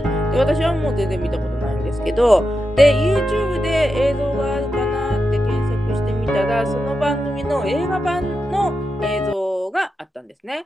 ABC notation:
X:1
M:4/4
L:1/16
Q:1/4=77
K:Fm
V:1 name="Grand piano"
A12 z2 e2 | c8 A8 | d12 z2 e2 |]
V:2 name="Steel-string acoustic guitar"
[A,,CEA] E A E C A E C A,, E A E C A A,, C | A,, F A F C A F C A,, F A F C A F C | D, F A F D A F D D, F A F D A F D |]
V:3 name="Grand piano"
[E,A,E]2 E2 A,2 E2 A,2 E2 A,2 A,2 | F2 A,2 F2 A,2 F2 A,2 F2 A,2 | D,2 A,2 D2 A2 F2 A,2 F2 A2 |]
V:4 name="Fretless electric bass" clef=bass
A,,,6 B,,,4 A,,,4 A,,,2- | A,,,6 B,,,4 A,,,6 | D,,6 E,,4 D,,6 |]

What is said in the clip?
うん、で、私はもう全然見たことないんですけど、で、YouTube で映像があるかなって検索してみたら、その番組の映画版の映像があったんですね。